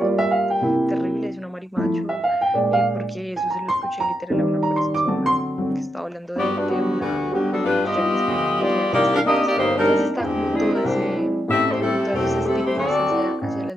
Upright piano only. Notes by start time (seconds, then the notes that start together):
0.00 G3 A#3 F4 D5
0.18 E5
0.31 F5
0.50 G5
0.61 C3 A#3 E4
1.77 F3 A3 E4
2.09 E5
2.24 F5
2.41 G5
2.54 A#2 G#3 D4 D5
2.73 F5
3.36 G#5
3.50 A#5
3.68 C6
3.83 G5
4.00 A#5
4.30 D#3 G3 D4
4.63 A#5
4.76 C6
4.94 D6
5.06 D3 F#3 C4 A5
5.26 C6
5.58 D3 F#3 C4
6.36 G2
6.68 G3 B3 F#4
7.01 D2
7.31 G3 B3 F#4
7.64 G2
7.95 G3 B3 D#4 F4
8.27 D2
8.60 G3 B3 D#4 F4
8.92 C2
9.24 A#3 C4 D4 D#4
9.56 G1
9.88 A#3 C4 D4 D#4
10.20 E2
10.52 G#3 C4 D4 E4
10.84 C2
11.16 G#3 C4 D4 E4
11.48 A1 A2
11.80 A3 C4 G4
12.12 E1
12.44 A3 C4 G4
12.76 D2
13.09 C4 D4 E4 F#4
13.41 A1